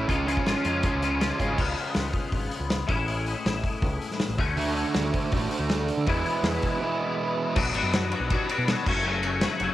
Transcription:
0.07 C#2 C#3 F3 G#3 C#4 F4, kick, closed hi-hat
0.27 C#3 F3 G#3 C#4 F4, closed hi-hat
0.37 kick
0.46 G#1 C#3 F3 G#3 C#4 F4, snare, closed hi-hat
0.64 F2 C#3 F3 G#3 C#4 F4, closed hi-hat
0.83 C#3 F3 G#3 C#4 F4, kick, closed hi-hat
0.94 C#2
1.02 C#3 F3 G#3 C#4 F4, closed hi-hat
1.20 C#3 F3 G#3 C#4 F4, snare, closed hi-hat
1.40 G#1 C#3 F3 G#3 C#4 F4, kick, closed hi-hat
1.58 C#2 C#3 F3 G#3 B3 F4, kick, crash
1.77 open hi-hat
1.95 C#2, snare, open hi-hat
2.13 kick, open hi-hat
2.32 G#1, kick, open hi-hat
2.51 open hi-hat
2.60 C#2
2.70 snare, open hi-hat
2.87 A1 A2 E3 G#3 C#4 E4, kick, open hi-hat
3.08 open hi-hat
3.26 open hi-hat
3.45 A1, snare, open hi-hat
3.64 kick, open hi-hat
3.82 C#2, kick, open hi-hat
4.02 open hi-hat
4.11 snare
4.20 snare, open hi-hat
4.29 A1
4.38 D2 D3 A3 C#4 F#4, kick, open hi-hat
4.57 D3 A3 F#4, open hi-hat
4.76 open hi-hat
4.94 D2, snare, open hi-hat
5.14 kick, open hi-hat
5.32 A1 D3 A3 F#4, kick, open hi-hat
5.51 open hi-hat
5.59 D2
5.70 snare, open hi-hat
5.88 open hi-hat
5.97 D3
6.07 E2 B2 E3 G#3 B3 E4, kick, open hi-hat
6.26 open hi-hat
6.43 E2, snare, open hi-hat
6.62 kick, open hi-hat
6.81 E3 G#3 B3 E4
7.56 B1 B2 F#3 B3 D4 F#4, kick, crash
7.74 G#1 B2 F#3 B3 D4 F#4, ride
7.83 F#2
7.93 B2 F#3 B3 D4 F#4, snare, ride
8.12 B2 F#3 B3 D4 F#4, ride
8.20 B1
8.30 B2 F#3 B3 D4 F#4, kick, ride
8.49 B2 F#3 B3 D4 F#4, ride
8.58 B2
8.67 B2 F#3 B3 D4 F#4, snare, ride
8.86 F#1 F#2 C#3 F#3 A3 C#4 F#4, kick, crash
9.05 F#2 C#3 F#3 A3 C#4 F#4
9.23 F#2 C#3 F#3 A3 C#4 F#4, ride
9.41 F#2 C#3 F#3 A3 C#4 F#4, snare, ride
9.60 F#1 F#2 C#3 F#3 A3 C#4 F#4, ride

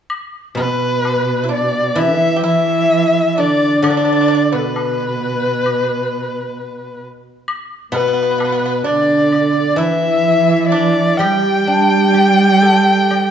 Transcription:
0.10 high woodblock
0.55 B2 B3 B4
1.05 high woodblock, low woodblock
1.44 E4
1.49 D4 D5
1.95 E3 E4 E5, high woodblock
2.36 G4
2.43 E3 E4 E5
3.35 D3 D4 D5
3.40 D5
3.82 D3 D4 D5, high woodblock
3.90 D4
3.97 D4
4.05 D4
4.13 D4
4.21 D4
4.28 D4
4.35 D4
4.52 B2 B3 B4
4.59 A4
4.65 B4
4.76 high woodblock, low woodblock
5.66 high woodblock
7.48 high woodblock
7.92 B2 B3 B4
8.00 B3
8.08 B3
8.13 B3
8.23 B3
8.31 B3
8.38 B3, high woodblock, low woodblock
8.45 B3
8.52 B3
8.59 B3
8.65 B3
8.83 D3 D4 D5
9.32 high woodblock
9.57 D5
9.76 E3 E4 E5
10.69 D4 D5
11.17 G3 G4 G5, high woodblock
11.22 G3
11.67 D4
12.14 G4
12.62 A4
13.11 D5, high woodblock

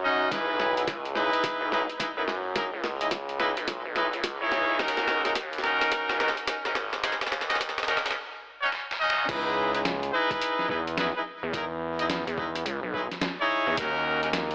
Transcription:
Already playing: F#2
0.03 C#4 D#4 F#4 D#5
0.31 C#2 D#4 E4 G#4 B4, kick, snare, closed hi-hat
0.49 B1
0.60 snare
0.77 D#4 E4 G#4 B4, closed hi-hat
0.87 C#2, kick, snare, closed hi-hat
1.05 closed hi-hat
1.15 D#4 E4 G#4 B4, snare
1.33 closed hi-hat
1.44 kick, snare, closed hi-hat
1.61 B1
1.71 D#4 E4 G#4 B4, snare
1.90 closed hi-hat
1.99 D#4 E4 G#4 B4, kick, snare, closed hi-hat
2.17 F#2 D#4 E4 G#4 B4
2.28 snare
2.55 D#4 E4 G#4 A#4, kick, snare, closed hi-hat
2.74 C#2
2.84 snare
3.01 D#4 E4 G#4 D#5, closed hi-hat
3.11 kick, snare, closed hi-hat
3.29 closed hi-hat
3.40 D#4 E4 G#4 B4, snare
3.57 B1, closed hi-hat
3.68 kick, snare, closed hi-hat
3.85 B1
3.96 D#4 E4 G#4 B4, snare
4.13 C#2, closed hi-hat
4.24 kick, snare, closed hi-hat
4.41 C#2 D#4 E4 G#4 C#5
4.52 C#2, snare
4.69 C#2
4.79 D#2 C#4 D#4 F#4 A#4, kick, snare
4.88 closed hi-hat
4.97 C#2, snare
5.08 snare
5.25 C#4 D#4 F#4 A#4, snare, closed hi-hat
5.35 D#2, kick, snare, closed hi-hat
5.53 closed hi-hat
5.58 snare
5.63 C#4 D#4 F#4 A#4, snare
5.81 snare, closed hi-hat
5.92 kick, snare, closed hi-hat
6.09 C#2, snare
6.20 C#4 D#4 F#4 A#4, snare
6.28 snare
6.37 closed hi-hat
6.47 C#4 D#4 F#4 A#4, kick, snare, closed hi-hat
6.65 G#1 C#4 D#4 F#4 A#4, snare
6.75 snare
6.93 snare
7.04 C#4 D#4 F#4 G#4, kick, snare, closed hi-hat
7.12 snare
7.21 D#2, snare, closed hi-hat
7.27 snare
7.32 snare
7.41 snare
7.49 C#4 D#4 F#4 D#5, snare, closed hi-hat
7.55 snare
7.60 kick, snare, closed hi-hat
7.69 snare
7.78 snare, closed hi-hat
7.83 snare
7.88 C#4 D#4 F#4 A#4, snare
7.97 snare
8.06 C#2, snare, closed hi-hat
8.11 snare
8.62 C#4 D#4 F#4 C#5
8.72 snare
8.91 snare
9.01 C#4 D#4 F#4 D#5
9.10 snare
9.29 C#2 D#4 E4 G#4 B4, kick, closed hi-hat, crash
9.74 D#4 E4 G#4 B4, closed hi-hat
9.85 snare, closed hi-hat
10.03 closed hi-hat
10.13 D#4 E4 G#4 B4
10.31 kick, cross-stick, closed hi-hat
10.41 closed hi-hat
10.59 snare
10.69 E2 D#4 E4 G#4 B4, kick
10.87 closed hi-hat
10.98 D#4 E4 G#4 B4, snare, closed hi-hat
11.16 D#4 E4 G#4 B4
11.43 E2
11.53 D#4 E4 G#4 A#4, kick, closed hi-hat
11.99 D#4 E4 G#4 D#5, closed hi-hat
12.10 snare, closed hi-hat
12.27 E2, closed hi-hat
12.37 D#4 E4 G#4 B4, kick
12.55 cross-stick, closed hi-hat
12.66 C#2, closed hi-hat
12.83 B1
12.94 D#4 E4 G#4 B4, kick
13.11 snare, closed hi-hat
13.21 snare, closed hi-hat
13.40 D#4 E4 G#4 C#5
13.67 E2
13.77 D#2 C#4 D#4 F#4 A#4, kick, closed hi-hat
14.23 C#4 D#4 F#4 A#4, closed hi-hat
14.33 snare, closed hi-hat
14.51 closed hi-hat

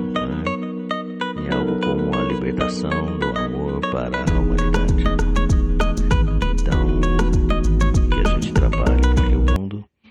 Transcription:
Already playing: F#3 B3 D#4 A#4
0.16 D#5
0.47 C#5
0.91 D#5
1.21 B4
1.49 F#3 B3 D#4 B4
1.54 A4
1.61 A#4
1.83 B4
2.13 C#5
2.30 B4
2.61 D#5
2.92 C#5
3.22 B4
3.36 D#5
3.83 C#5
4.14 B4
4.25 E1 E3 B3 D#4 B4, kick, low conga, shaker
4.30 G#4
4.58 C#5, shaker
4.74 B4, cross-stick, high conga, shaker
4.88 kick, shaker
5.06 D#5, high conga
5.19 E1, cross-stick, low conga, shaker
5.36 C#5, high conga, shaker
5.49 D#1, kick, shaker
5.80 D#5, cross-stick, high conga, shaker
5.97 E1, high conga, shaker
6.11 G#1 B4, kick, cross-stick, low conga, shaker
6.42 D#1 B4, high conga, shaker
6.58 shaker
6.70 E1 E3 B3 D#4 B4, kick, low conga, shaker
6.75 F#4
7.03 C#5, shaker
7.19 B4, cross-stick, high conga, shaker
7.33 kick, shaker
7.50 D#5, high conga
7.64 G#1, low conga, shaker
7.80 C#5, high conga, shaker
7.94 E1, kick, shaker
8.12 B4
8.25 D#5, cross-stick, high conga, shaker
8.42 high conga, shaker
8.56 G#1, kick, cross-stick, low conga, shaker
8.73 C#5
8.84 B1 F#3 B3 D#4, cross-stick, high conga, shaker
8.89 A#4
9.03 B4, shaker
9.17 B4, kick, low conga, shaker
9.48 C#5, shaker

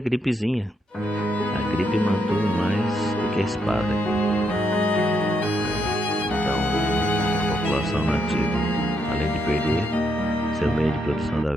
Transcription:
0.94 G#2 D#3 G#3 B4
1.19 G#3
1.40 B3 G#4
1.62 D#3
1.85 G#2 F#3 A#3 A#4
2.07 G#3
2.29 E3 G#4 C#5
2.53 D#3
2.73 G#2 D#3 G#4 B4
2.97 G#3
3.17 F#4 G#4
3.39 D#3
3.62 G#2 D#3 G#3 G#4 C5
3.83 G#3
4.03 G#3 F#4
4.28 D#3
4.49 G#2 F#3 G#4 D#5
4.72 G#3
4.95 E3 F#4
5.20 D#3
5.41 G#2 D#3 G#3 G#4 G#5
5.65 G#3
5.86 F#4
6.08 D#3
6.29 C#2 E3 G#3 G#4 F#5
6.52 G#3
6.74 E4
6.96 G#2
7.19 C#2
7.40 G#3
7.62 E4 E5
7.84 G#2
8.07 D2 F3 A#3 G#4 D5
8.30 G#3
8.54 F4 F5
8.77 D3
8.97 D#2 A#3 G4 F5
9.02 D#3
9.22 G3
9.46 D#4
9.70 A#2
9.92 D#2 D#3 A#3 G4 D#5
10.18 G3
10.42 D#4
10.66 A#2
10.89 D#2
11.11 G3
11.36 D#4

